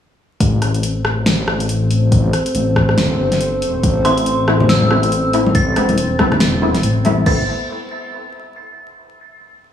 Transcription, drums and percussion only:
0.40 kick, closed hi-hat
0.62 cross-stick, closed hi-hat
0.74 closed hi-hat
0.83 closed hi-hat
1.05 cross-stick
1.26 snare, closed hi-hat
1.48 cross-stick
1.60 closed hi-hat
1.69 closed hi-hat
1.91 closed hi-hat
2.12 kick, closed hi-hat
2.33 cross-stick, closed hi-hat
2.46 closed hi-hat
2.55 closed hi-hat
2.76 kick, cross-stick
2.89 cross-stick
2.98 snare, closed hi-hat
3.32 snare, closed hi-hat
3.41 closed hi-hat
3.62 closed hi-hat
3.83 kick, closed hi-hat
4.05 cross-stick, closed hi-hat
4.18 closed hi-hat
4.26 closed hi-hat
4.48 cross-stick
4.60 low conga
4.69 snare, closed hi-hat
4.82 high conga
4.91 cross-stick
5.03 closed hi-hat
5.12 closed hi-hat
5.33 closed hi-hat
5.46 high conga
5.55 kick, closed hi-hat
5.76 cross-stick, closed hi-hat
5.89 closed hi-hat, high conga
5.98 closed hi-hat
6.19 kick, cross-stick, high conga
6.32 cross-stick, low conga
6.40 snare, closed hi-hat
6.62 high conga
6.75 snare, closed hi-hat
6.83 closed hi-hat
7.05 closed hi-hat, high conga
7.26 kick, crash

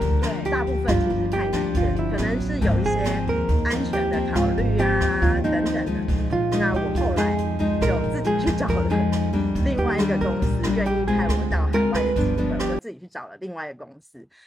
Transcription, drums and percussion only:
0.01 kick, closed hi-hat
0.23 cross-stick, closed hi-hat
0.45 closed hi-hat
0.66 kick, closed hi-hat
0.88 kick, cross-stick, closed hi-hat
1.10 closed hi-hat
1.31 closed hi-hat
1.53 kick, cross-stick, closed hi-hat
1.74 kick, closed hi-hat
1.96 closed hi-hat
2.18 cross-stick, closed hi-hat
2.40 kick, closed hi-hat
2.62 kick, closed hi-hat
2.84 closed hi-hat
3.05 cross-stick, closed hi-hat
3.27 kick, closed hi-hat
3.49 kick, closed hi-hat
3.70 cross-stick, closed hi-hat
3.93 closed hi-hat
4.14 kick, closed hi-hat
4.35 kick, cross-stick, closed hi-hat
4.58 closed hi-hat
4.79 closed hi-hat
5.00 kick, cross-stick, closed hi-hat
5.22 kick, closed hi-hat
5.44 closed hi-hat
5.66 cross-stick, closed hi-hat
5.87 kick, closed hi-hat
6.08 kick, closed hi-hat
6.31 closed hi-hat
6.52 cross-stick, closed hi-hat
6.73 kick, closed hi-hat
6.95 kick, closed hi-hat
7.17 cross-stick, closed hi-hat
7.38 closed hi-hat
7.60 kick, closed hi-hat
7.82 kick, cross-stick, closed hi-hat
8.03 closed hi-hat
8.25 closed hi-hat
8.46 kick, cross-stick, closed hi-hat
8.68 kick, closed hi-hat
8.90 closed hi-hat
9.12 cross-stick, closed hi-hat
9.34 kick, closed hi-hat
9.55 kick, closed hi-hat
9.77 closed hi-hat
9.99 cross-stick, closed hi-hat
10.20 kick, closed hi-hat
10.42 kick, closed hi-hat
10.63 cross-stick, closed hi-hat
10.85 closed hi-hat
11.07 kick, closed hi-hat
11.29 kick, cross-stick, closed hi-hat
11.51 closed hi-hat
11.73 closed hi-hat
11.94 kick, cross-stick, closed hi-hat
12.16 kick, closed hi-hat
12.38 closed hi-hat
12.60 cross-stick, closed hi-hat

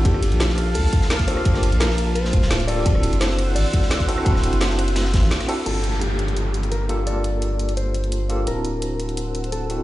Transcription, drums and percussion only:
0.05 kick, closed hi-hat, ride
0.14 cross-stick
0.23 closed hi-hat, ride
0.32 closed hi-hat
0.40 snare, closed hi-hat, ride
0.49 snare
0.58 cross-stick, closed hi-hat, ride
0.74 closed hi-hat, open hi-hat
0.93 kick, closed hi-hat, ride
1.01 snare
1.10 snare, closed hi-hat, ride
1.19 kick, snare, closed hi-hat
1.28 cross-stick, open hi-hat, ride
1.37 cross-stick
1.45 kick, closed hi-hat, ride
1.54 cross-stick, snare
1.63 closed hi-hat, ride
1.72 closed hi-hat
1.80 snare, closed hi-hat, ride
1.90 snare
1.98 closed hi-hat, ride
2.15 closed hi-hat, ride
2.25 snare
2.33 kick, closed hi-hat, ride
2.42 snare
2.51 snare, closed hi-hat, ride
2.60 closed hi-hat, ride
2.68 cross-stick, open hi-hat, ride
2.86 kick, closed hi-hat, ride
2.95 cross-stick
3.03 closed hi-hat, ride
3.13 closed hi-hat
3.21 snare, closed hi-hat, ride
3.30 snare
3.39 cross-stick, closed hi-hat, ride
3.56 closed hi-hat, open hi-hat
3.73 kick, closed hi-hat, ride
3.82 snare
3.90 snare, closed hi-hat, ride
4.00 kick, snare, closed hi-hat
4.09 cross-stick, open hi-hat, ride
4.18 cross-stick
4.26 kick, closed hi-hat, ride
4.35 cross-stick, snare
4.43 closed hi-hat, ride
4.53 closed hi-hat
4.61 snare, closed hi-hat, ride
4.69 snare
4.78 cross-stick, closed hi-hat, ride
4.88 closed hi-hat
4.96 snare, closed hi-hat, ride
5.05 snare
5.14 kick, snare, closed hi-hat, ride
5.23 snare, closed hi-hat
5.31 snare, closed hi-hat, ride
5.40 cross-stick, snare, closed hi-hat
5.49 cross-stick, open hi-hat, ride
5.66 closed hi-hat, crash
5.84 closed hi-hat
6.01 closed hi-hat
6.19 closed hi-hat
6.28 closed hi-hat
6.37 closed hi-hat
6.54 closed hi-hat
6.63 closed hi-hat
6.72 closed hi-hat
6.89 closed hi-hat
7.07 closed hi-hat
7.24 closed hi-hat
7.42 closed hi-hat
7.59 closed hi-hat
7.69 closed hi-hat
7.77 closed hi-hat
7.94 closed hi-hat
8.04 closed hi-hat
8.12 closed hi-hat
8.30 closed hi-hat
8.47 closed hi-hat
8.65 closed hi-hat
8.82 closed hi-hat
9.00 closed hi-hat
9.09 closed hi-hat
9.17 closed hi-hat
9.35 closed hi-hat
9.44 closed hi-hat
9.52 closed hi-hat
9.70 closed hi-hat

